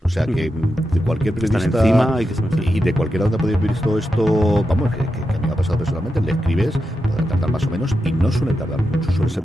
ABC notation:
X:1
M:4/4
L:1/16
Q:1/4=103
K:F#m
V:1 name="Analog synth bass" clef=bass
F,, B,, C, z A,, E, F,, B,, C, z A,, E, F,, B,, C, z | A,, E, F,, B,, C, z A,, E, F,, B,, C, z A,, E, F,, B,, | F,, B,, C, z A,, E, F,, B,, C, z A,, E, F,, B,, C, z | A,, E, F,, B,, C, z A,, E, F,, B,, C, z A,, E, F,, B,, |]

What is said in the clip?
O sea, que de cualquier periodista y, de cualquiera donde podéis visto esto, vamos, que, que, a mí me ha pasado personalmente, le escribes, podrán tardar más o menos y no suelen tardar mucho, suele ser